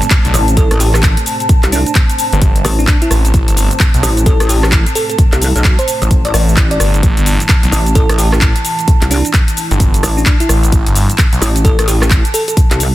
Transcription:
Already playing: analog synth pad A3 C4 C5, ambient pad A5
0.02 closed hi-hat, shaker
0.10 kick, clap, closed hi-hat, shaker
0.25 detuned saw bass B1, closed hi-hat, shaker
0.34 wobble bass A1, open hi-hat, shaker
0.48 closed hi-hat, shaker
0.57 fm electric piano A4, kick, closed hi-hat, shaker
0.71 wobble bass A1, cross-stick, closed hi-hat, shaker
0.80 fm electric piano G4, open hi-hat, shaker
0.94 fm electric piano G4, cross-stick, clap, shaker
1.03 kick, clap, closed hi-hat, shaker
1.17 closed hi-hat, shaker
1.26 open hi-hat, shaker
1.40 closed hi-hat, shaker
1.49 kick, closed hi-hat, shaker
1.63 wobble bass C2, clap, closed hi-hat, shaker
1.72 fm electric piano D4, open hi-hat, shaker
1.86 closed hi-hat, shaker
1.95 kick, clap, closed hi-hat, shaker
2.10 closed hi-hat, shaker
2.18 open hi-hat, shaker
2.33 detuned saw bass G1, closed hi-hat, shaker
2.42 kick, closed hi-hat, shaker
2.56 closed hi-hat, shaker
2.65 wobble bass A1, cross-stick, open hi-hat, shaker
2.79 fm electric piano D4, shaker
2.87 fm electric piano D4, kick, clap, closed hi-hat, shaker
3.02 fm electric piano E4, closed hi-hat, shaker
3.11 detuned saw bass A1, cross-stick, open hi-hat, shaker
3.25 closed hi-hat, shaker
3.34 detuned saw bass A1, kick, closed hi-hat, shaker
3.48 detuned saw bass G1, closed hi-hat, shaker
3.57 open hi-hat, shaker
3.71 closed hi-hat, shaker
3.80 kick, clap, closed hi-hat, shaker
3.94 detuned saw bass B1, closed hi-hat, shaker
4.03 wobble bass A1, open hi-hat, shaker
4.17 closed hi-hat, shaker
4.26 fm electric piano A4, kick, closed hi-hat, shaker
4.40 wobble bass A1, cross-stick, closed hi-hat, shaker
4.49 fm electric piano G4, open hi-hat, shaker
4.63 fm electric piano G4, cross-stick, clap, shaker
4.72 kick, clap, closed hi-hat, shaker
4.86 closed hi-hat, shaker
4.95 fm electric piano A4, open hi-hat, shaker
5.10 fm electric piano A4, closed hi-hat, shaker
5.18 kick, closed hi-hat, shaker
5.32 wobble bass C2, clap, closed hi-hat, shaker
5.42 open hi-hat, shaker
5.56 wobble bass B1, closed hi-hat, shaker
5.64 kick, clap, closed hi-hat, shaker
5.79 fm electric piano C5, closed hi-hat, shaker
5.88 open hi-hat, shaker
6.02 wobble bass A1, closed hi-hat, shaker
6.11 kick, closed hi-hat, shaker
6.25 fm electric piano D5, closed hi-hat, shaker
6.34 detuned saw bass A1, fm electric piano D5, cross-stick, open hi-hat, shaker
6.49 shaker
6.57 wobble bass A1, kick, clap, closed hi-hat, shaker
6.71 fm electric piano D5, closed hi-hat, shaker
6.80 detuned saw bass G1, cross-stick, open hi-hat, shaker
6.94 closed hi-hat, shaker
7.03 detuned saw bass A1, analog synth pad E4, kick, closed hi-hat, shaker
7.17 detuned saw bass G1, closed hi-hat, shaker
7.26 open hi-hat, shaker
7.40 closed hi-hat, shaker
7.49 kick, clap, closed hi-hat, shaker
7.63 detuned saw bass B1, closed hi-hat, shaker
7.72 wobble bass A1, open hi-hat, shaker
7.86 closed hi-hat, shaker
7.95 fm electric piano A4, kick, closed hi-hat, shaker
8.09 wobble bass A1, cross-stick, closed hi-hat, shaker
8.18 fm electric piano G4, open hi-hat, shaker
8.32 fm electric piano G4, cross-stick, clap, shaker
8.41 kick, clap, closed hi-hat, shaker
8.56 closed hi-hat, shaker
8.65 open hi-hat, shaker
8.79 closed hi-hat, shaker
8.88 kick, closed hi-hat, shaker
9.01 wobble bass C2, clap, closed hi-hat, shaker
9.11 fm electric piano D4, open hi-hat, shaker
9.25 closed hi-hat, shaker
9.33 kick, clap, closed hi-hat, shaker
9.48 closed hi-hat, shaker
9.57 open hi-hat, shaker
9.71 detuned saw bass G1, closed hi-hat, shaker
9.80 kick, closed hi-hat, shaker
9.94 closed hi-hat, shaker
10.03 wobble bass A1, cross-stick, open hi-hat, shaker
10.17 fm electric piano D4, shaker
10.26 fm electric piano D4, kick, clap, closed hi-hat, shaker
10.40 fm electric piano E4, closed hi-hat, shaker
10.49 detuned saw bass A1, cross-stick, open hi-hat, shaker
10.63 closed hi-hat, shaker
10.72 detuned saw bass A1, kick, closed hi-hat, shaker
10.86 detuned saw bass G1, closed hi-hat, shaker
10.95 open hi-hat, shaker
11.10 closed hi-hat, shaker
11.18 kick, clap, closed hi-hat, shaker
11.33 detuned saw bass B1, closed hi-hat, shaker
11.42 wobble bass A1, open hi-hat, shaker
11.56 closed hi-hat, shaker
11.65 fm electric piano A4, kick, closed hi-hat, shaker
11.79 wobble bass A1, cross-stick, closed hi-hat, shaker
11.88 fm electric piano G4, open hi-hat, shaker
12.01 fm electric piano G4, cross-stick, clap, shaker
12.10 kick, clap, closed hi-hat, shaker
12.25 closed hi-hat, shaker
12.34 fm electric piano A4, open hi-hat, shaker
12.48 fm electric piano A4, closed hi-hat, shaker
12.57 kick, closed hi-hat, shaker
12.71 wobble bass C2, clap, closed hi-hat, shaker
12.80 open hi-hat, shaker

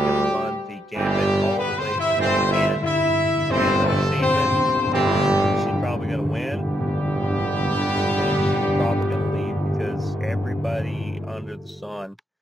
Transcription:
Already playing: tuba D2, french horn section G3, trumpet section G4
0.95 tuba G1, timpani G2, trombone section E3 C4, french horn section G3, trumpet section G4
1.05 timpani G2
1.12 timpani G2
1.20 timpani G2
1.27 timpani G2
1.34 timpani G2
1.42 timpani G2
1.49 timpani G2
1.57 french horn section B3, trumpet section B4
1.65 timpani G2
1.72 timpani G2
1.77 timpani G2, french horn section C4, trumpet section C5
1.88 timpani G2
1.95 timpani G2, french horn section E4
2.01 timpani G2, trumpet section E5
2.11 timpani G2
2.18 tuba G1, timpani G2, trombone section E3 C4, french horn section C4, trumpet section C5
2.27 timpani G2
2.35 timpani G2
2.42 timpani G2
2.50 timpani G2, french horn section E4, trumpet section E5
2.59 timpani G2
2.67 timpani G2
2.75 timpani G2
2.83 timpani G2, french horn section E4, trumpet section E5
2.92 timpani G2
3.00 timpani G2
3.09 timpani G2
3.17 timpani G2
3.25 timpani G2
3.34 timpani G2
3.42 timpani G2
3.49 tuba G1, timpani G2, trombone section E3 C4, french horn section C4, trumpet section C5
3.58 timpani G2
3.66 timpani G2
3.75 timpani G2
3.83 timpani G2, french horn section A3, trumpet section A4
3.92 timpani G2
3.99 timpani G2
4.08 timpani G2
4.17 timpani G2, french horn section C4
4.22 timpani G2, trumpet section C5
4.34 timpani G2
4.42 timpani G2
4.52 timpani G2
4.60 timpani G2
4.69 timpani G2
4.78 timpani G2
4.87 timpani G2
4.91 tuba G1, trombone section E3 C4, french horn section G3, trumpet section G4
4.96 timpani G2
5.06 timpani G2
5.14 timpani G2
5.24 timpani G2
5.34 timpani G2
5.44 timpani G2
5.53 timpani G2
5.62 timpani G2
5.73 timpani G2
5.83 timpani G2
5.93 timpani G2
6.03 timpani G2
6.14 timpani G2
6.24 timpani G2
6.35 timpani G2
6.50 tuba G1, timpani G2, trombone section D3 B3, french horn section G3, trumpet section G4
6.59 timpani G2
6.66 timpani G2
6.74 timpani G2
6.81 timpani G2
6.87 timpani G2
6.95 timpani G2
7.02 timpani G2
7.09 timpani G2
7.16 timpani G2
7.23 timpani G2
7.30 timpani G2
7.38 timpani G2
7.45 timpani G2
7.53 timpani G2
7.60 timpani G2
7.68 timpani G2
7.75 timpani G2
7.82 timpani G2
7.90 timpani G2
7.96 timpani G2
8.04 timpani G2
8.11 timpani G2
8.18 timpani G2
8.25 timpani G2
8.32 timpani G2
8.39 timpani G2
8.46 timpani G2
8.54 timpani G2
8.60 timpani G2
8.68 timpani G2
8.76 timpani G2
8.84 timpani G2
8.91 timpani G2
8.98 timpani G2
9.05 timpani G2
9.13 timpani G2
9.20 timpani G2
9.27 timpani G2
9.34 timpani G2
9.41 timpani G2
9.49 timpani G2
9.56 timpani G2
9.63 timpani G2
9.71 timpani G2
9.78 timpani G2
9.85 timpani G2
9.92 timpani G2
9.99 timpani G2
10.06 timpani G2
10.14 timpani G2
10.21 timpani G2
10.28 timpani G2
10.36 timpani G2
10.43 timpani G2
10.51 timpani G2
10.58 timpani G2
10.65 timpani G2
10.72 timpani G2
10.79 timpani G2
10.86 timpani G2
10.94 timpani G2
11.01 timpani G2
11.08 timpani G2

